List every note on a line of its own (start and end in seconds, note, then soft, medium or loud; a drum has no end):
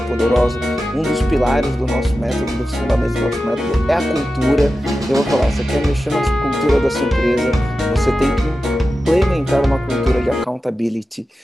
0.00 0.30 D2 medium
0.00 0.20 F4 medium
0.19 0.29 A#3 medium
0.19 0.29 C#4 medium
0.19 0.30 C#4 medium
0.19 0.29 F4 medium
0.19 0.30 F4 medium
0.19 0.79 F#4 loud
0.19 0.30 A#4 loud
0.19 closed hi-hat medium
0.36 0.72 D#2 loud
0.36 kick loud
0.36 closed hi-hat medium
0.61 0.72 A#3 medium
0.61 0.71 D#4 medium
0.61 0.72 D#4 medium
0.61 0.72 F#4 medium
0.61 0.72 A#4 medium
0.61 closed hi-hat medium
0.78 1.14 G#1 medium
0.78 0.90 G#4 loud
0.78 cross-stick loud
0.78 closed hi-hat medium
1.02 1.14 A#3 medium
1.02 1.13 D#4 medium
1.02 1.14 D#4 medium
1.02 1.14 F#4 medium
1.02 1.15 F#4 loud
1.02 1.85 F#4 medium
1.02 1.14 A#4 loud
1.02 closed hi-hat medium
1.20 1.57 F#1 loud
1.20 kick loud
1.20 closed hi-hat medium
1.45 1.56 A#3 medium
1.45 1.56 C#4 medium
1.45 1.56 F#4 medium
1.45 1.57 F#4 medium
1.45 1.56 A#4 loud
1.45 closed hi-hat medium
1.63 1.99 C2 medium
1.63 cross-stick loud
1.63 closed hi-hat medium
1.87 1.98 A#3 medium
1.87 1.98 C#4 loud
1.87 1.98 C#4 medium
1.87 1.98 F#4 medium
1.87 1.99 F#4 medium
1.87 1.99 A#4 loud
1.87 closed hi-hat medium
2.05 2.41 C#2 loud
2.05 kick loud
2.05 closed hi-hat medium
2.29 2.40 G#3 medium
2.29 2.40 C#4 medium
2.29 2.41 C#4 medium
2.29 2.71 D#4 medium
2.29 2.41 F4 medium
2.29 2.41 G#4 medium
2.29 closed hi-hat loud
2.47 2.83 C2 medium
2.47 cross-stick loud
2.47 closed hi-hat medium
2.72 2.83 G#3 medium
2.72 2.82 C#4 medium
2.72 2.83 C#4 medium
2.72 2.83 F4 medium
2.72 3.32 F4 medium
2.72 2.84 F4 medium
2.72 2.83 G#4 loud
2.72 closed hi-hat medium
2.89 3.25 A#1 medium
2.89 kick loud
2.89 closed hi-hat medium
3.14 3.25 A#3 medium
3.14 3.25 C#4 medium
3.14 3.26 C#4 medium
3.14 3.25 F4 medium
3.14 3.26 F4 medium
3.14 3.25 A#4 loud
3.14 closed hi-hat medium
3.32 3.68 D2 medium
3.32 3.58 G#4 loud
3.32 cross-stick loud
3.32 closed hi-hat medium
3.56 3.67 A#3 medium
3.56 3.67 C#4 loud
3.56 3.68 C#4 medium
3.56 3.68 F4 medium
3.56 4.80 F#4 loud
3.56 3.68 A#4 loud
3.56 open hi-hat medium
3.74 4.10 D#2 loud
3.74 kick loud
3.74 closed hi-hat medium
3.98 4.09 A#3 medium
3.98 4.10 D#4 medium
3.98 4.10 F#4 medium
3.98 4.10 A#4 medium
3.98 closed hi-hat loud
4.16 4.52 C2 medium
4.16 cross-stick loud
4.16 closed hi-hat medium
4.41 4.52 A#3 medium
4.41 4.52 D#4 loud
4.41 4.52 D#4 medium
4.41 4.52 F#4 medium
4.41 4.53 F#4 loud
4.41 4.52 A#4 medium
4.41 closed hi-hat medium
4.58 4.94 C#2 loud
4.58 kick loud
4.58 snare medium
4.83 4.94 G#3 medium
4.83 4.94 C#4 medium
4.83 4.94 F4 medium
4.83 4.95 F4 medium
4.83 4.94 G#4 loud
4.83 snare medium
5.00 5.22 D#2 loud
5.00 snare medium
5.14 snare loud
5.25 5.40 F2 medium
5.25 5.36 G#3 medium
5.25 5.36 C#4 loud
5.25 5.36 C#4 medium
5.25 5.36 F4 medium
5.25 5.37 F4 loud
5.25 5.37 G#4 loud
5.25 snare medium
5.42 5.78 C#2 loud
5.42 kick loud
5.42 crash medium
5.68 5.78 G#3 medium
5.68 5.78 C#4 medium
5.68 5.79 C#4 medium
5.68 5.79 F4 medium
5.68 5.79 G#4 medium
5.68 closed hi-hat loud
5.84 6.27 C2 medium
5.84 kick loud
5.84 cross-stick loud
6.10 6.20 G#3 medium
6.10 6.20 C#4 medium
6.10 6.21 C#4 medium
6.10 6.21 F4 medium
6.10 6.21 G#4 loud
6.10 6.71 G#4 loud
6.10 closed hi-hat medium
6.27 6.63 A#1 loud
6.27 kick loud
6.51 6.62 A#3 medium
6.51 6.62 C#4 medium
6.51 6.63 C#4 medium
6.51 6.63 F4 medium
6.51 6.63 A#4 loud
6.51 closed hi-hat medium
6.61 cross-stick medium
6.69 7.05 D2 medium
6.69 6.97 A#4 loud
6.69 kick loud
6.69 cross-stick loud
6.94 7.05 A#3 medium
6.94 7.05 C#4 loud
6.94 7.05 C#4 medium
6.94 7.05 F4 medium
6.94 7.06 F4 loud
6.94 7.05 A#4 loud
6.94 7.11 B4 loud
6.94 closed hi-hat medium
7.11 7.47 D#2 loud
7.11 7.35 C5 loud
7.11 kick loud
7.37 7.47 A#3 medium
7.37 7.47 D#4 medium
7.37 7.47 F#4 medium
7.37 7.48 F#4 medium
7.37 7.55 A#4 loud
7.37 7.48 A#4 medium
7.37 closed hi-hat loud
7.53 7.75 A#1 medium
7.53 7.96 F#4 medium
7.53 kick loud
7.53 cross-stick loud
7.78 7.93 G#1 loud
7.78 7.89 A#3 medium
7.78 7.89 D#4 medium
7.78 7.90 D#4 medium
7.78 7.89 F#4 medium
7.78 7.90 F#4 medium
7.78 7.90 A#4 loud
7.78 closed hi-hat medium
7.96 8.32 F#1 loud
7.96 8.40 G#4 loud
7.96 kick loud
8.20 8.32 A#3 medium
8.20 8.31 C#4 medium
8.20 8.32 C#4 medium
8.20 8.31 F#4 medium
8.20 8.32 F#4 loud
8.20 8.32 A#4 medium
8.20 closed hi-hat medium
8.38 8.74 C2 medium
8.38 8.80 F4 medium
8.38 kick loud
8.38 cross-stick loud
8.63 8.74 A#3 medium
8.63 8.73 C#4 loud
8.63 8.74 C#4 medium
8.63 8.73 F#4 medium
8.63 8.74 F#4 medium
8.63 8.74 A#4 loud
8.63 closed hi-hat medium
8.80 9.16 C#2 loud
8.80 kick loud
9.05 9.16 G#3 medium
9.05 9.16 C#4 medium
9.05 9.16 F4 medium
9.05 9.16 G#4 loud
9.05 closed hi-hat loud
9.22 9.58 C2 loud
9.22 9.33 G#4 medium
9.22 kick loud
9.22 cross-stick loud
9.47 9.57 G#3 loud
9.47 9.58 C#4 medium
9.47 9.58 C#4 loud
9.47 9.63 D#4 medium
9.47 9.58 F4 medium
9.47 9.58 G#4 loud
9.47 closed hi-hat medium
9.63 10.00 A#1 medium
9.63 9.90 F4 medium
9.63 kick loud
9.89 10.00 A#3 medium
9.89 10.00 C#4 medium
9.89 10.07 D#4 medium
9.89 10.00 F4 medium
9.89 10.01 F4 medium
9.89 10.01 A#4 loud
9.89 closed hi-hat medium
10.06 10.42 D2 loud
10.06 10.29 F4 medium
10.06 kick loud
10.06 cross-stick loud
10.30 10.42 A#3 medium
10.30 10.42 C#4 loud
10.30 10.42 C#4 medium
10.30 10.42 F4 medium
10.30 10.43 F4 medium
10.30 10.44 G#4 medium
10.30 10.42 A#4 loud
10.30 open hi-hat medium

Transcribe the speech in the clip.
poderosa. Um dos pilares do nosso método, dos fundamentos do nosso método é a cultura. Eu vou falar, você quer mexer na cultura da sua empresa, você tem que implementar uma cultura de accountability.